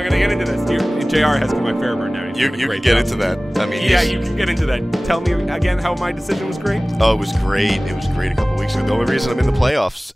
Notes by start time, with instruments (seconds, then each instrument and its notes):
Already playing: string section F#3, felt piano B3 C#4 D#4 F#4 A#4
0.09 upright bass A#1, string section D3 F4 A4, felt piano A#3 C4 D4 F4 A4, kick, shaker
0.30 shaker
0.46 closed hi-hat, shaker
0.65 felt piano A#3 C4 D4 F4 A4, shaker
0.79 snare, shaker
1.01 shaker
1.14 upright bass A1, closed hi-hat, shaker
1.32 shaker
1.48 felt piano A#3 C4 C#4 F4 A4
1.56 felt piano D4
2.86 upright bass G1, string section A#2 D3 G3 F4, felt piano F3 A3 A#3 D5, kick, shaker
3.05 shaker
3.21 closed hi-hat, shaker
3.55 felt piano C5, snare, shaker
3.77 shaker
3.89 upright bass A#1, felt piano A#4, kick, closed hi-hat, shaker
4.25 shaker
4.46 shaker
4.57 felt piano A#4, kick, closed hi-hat, shaker
4.80 upright bass A#1
4.92 felt piano A4, snare, shaker
5.13 shaker
5.26 upright bass G1, string section D#3 D4 G5, felt piano F3 G3 D4 G4, kick, closed hi-hat, shaker
5.62 upright bass G1, kick, shaker
5.81 shaker
5.97 closed hi-hat, shaker
6.30 snare, shaker
6.52 shaker
6.66 upright bass A#1, closed hi-hat, shaker
7.00 kick, shaker
7.22 shaker
7.33 kick, closed hi-hat, shaker
7.55 upright bass A1
7.69 upright bass G1, snare, shaker
7.89 shaker
8.02 upright bass F1, closed hi-hat, shaker
8.38 upright bass G#1, string section C4, felt piano C5, kick, shaker
8.58 shaker
8.73 felt piano G3 A#3 C4, closed hi-hat, shaker
9.06 felt piano A#4, snare, shaker
9.29 shaker
9.40 upright bass C2, felt piano G#4, kick, closed hi-hat, shaker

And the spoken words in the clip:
going to get into this. You're- Jr. has Ka'imi Fairbairn now. He's You, doing you can get job. into that. I mean, Yeah, he's- you can get into that. Tell me again how my decision was great. Oh, it was great. It was great a couple weeks ago. The only reason I'm in the playoffs